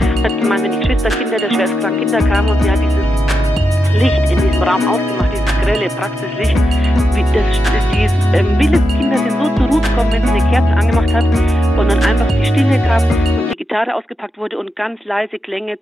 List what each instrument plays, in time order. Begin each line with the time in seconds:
Already playing: sub bass B1, string section D#3 A#3 F#4
0.01 hollow-body jazz guitar A#3 C#4 D#4 F#4, kick, cabasa
0.17 cabasa, claves
0.29 claves
0.41 hollow-body jazz guitar A#3 C#4 D#4, cabasa
0.46 hollow-body jazz guitar F#4
0.57 cabasa
0.72 cabasa
0.84 sub bass F#1, kick
0.99 cabasa
1.11 clap, cabasa
1.26 cabasa
1.38 claves
1.50 hollow-body jazz guitar A#3 C#4 D#4, cabasa
1.55 hollow-body jazz guitar F#4
1.66 cabasa
1.81 cabasa
2.08 cabasa
2.19 sub bass C#2, string section B2 C#3 D#5, hollow-body jazz guitar B3 D#4 E4 G#4, kick, cabasa
2.35 cabasa, claves
2.48 claves
2.59 hollow-body jazz guitar B3 D#4 E4, kick, cabasa
2.64 hollow-body jazz guitar G#4
2.76 cabasa
2.90 cabasa
3.02 sub bass G#1
3.17 cabasa
3.29 clap, cabasa
3.44 cabasa
3.56 sub bass F#2, kick, claves
3.71 cabasa
3.84 cabasa
3.99 cabasa
4.11 sub bass C#2
4.26 cabasa
4.37 hollow-body jazz guitar B3 D#4 E4 G#4, kick, cabasa
4.53 cabasa, claves
4.78 hollow-body jazz guitar B3 D#4 E4, cabasa
4.82 hollow-body jazz guitar G#4
4.94 cabasa
5.08 cabasa
5.20 sub bass G#1, kick
5.35 cabasa
5.48 clap, cabasa
5.63 cabasa
5.75 claves
5.90 cabasa
6.03 cabasa
6.17 cabasa
6.43 sub bass C#2, cabasa
6.55 sub bass C#2, string section G#3 F#4, hollow-body jazz guitar B3 C#4 E4 G#4, kick, cabasa
6.71 cabasa, claves
6.84 claves
6.96 hollow-body jazz guitar B3 C#4 E4, kick, cabasa
7.00 hollow-body jazz guitar G#4
7.12 cabasa
7.26 cabasa
7.38 sub bass G#1
7.54 cabasa
7.66 clap, cabasa
7.81 cabasa
7.93 sub bass F#2, kick, claves
8.08 cabasa
8.21 cabasa
8.35 cabasa
8.47 sub bass C#2
8.62 cabasa
8.73 hollow-body jazz guitar B3 C#4 E4 G#4, string section E4, kick, cabasa
8.89 cabasa, claves
9.02 claves
9.14 hollow-body jazz guitar B3 C#4 E4, cabasa
9.18 hollow-body jazz guitar G#4
9.30 cabasa
9.44 cabasa
9.57 sub bass G#1, kick
9.72 cabasa
9.84 clap, cabasa
9.99 cabasa
10.11 claves
10.23 hollow-body jazz guitar B3 C#4 E4, cabasa
10.28 hollow-body jazz guitar G#4
10.38 sub bass D#2, cabasa
10.54 cabasa
10.81 cabasa
10.92 sub bass D#2, string section D#3 A#3 C#4 F#4, hollow-body jazz guitar A#3 C#4 D#4 F#4, kick, cabasa
11.08 cabasa, claves
11.21 claves
11.32 hollow-body jazz guitar A#3 C#4 D#4, kick, cabasa
11.37 hollow-body jazz guitar F#4
11.48 cabasa
11.63 cabasa
11.74 sub bass A#1
11.90 cabasa
12.02 clap, cabasa
12.17 cabasa
12.29 sub bass G#2, kick, claves
12.45 cabasa
12.58 cabasa
12.72 cabasa
12.84 sub bass D#2
12.99 cabasa
13.10 hollow-body jazz guitar A#3 C#4 D#4 F#4, kick, cabasa
13.26 cabasa, claves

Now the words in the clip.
hat gemeint, wenn die Geschwisterkinder der schwerstkranken Kinder kamen und sie hat dieses Licht in diesem Raum ausgemacht, dieses grelle Praxislicht. Das, die ähm, wildesten Kinder sind so zur Ruhe gekommen, wenn sie eine Kerze angemacht hat und dann einfach die Stille kam und die Gitarre ausgepackt wurde und ganz leise Klänge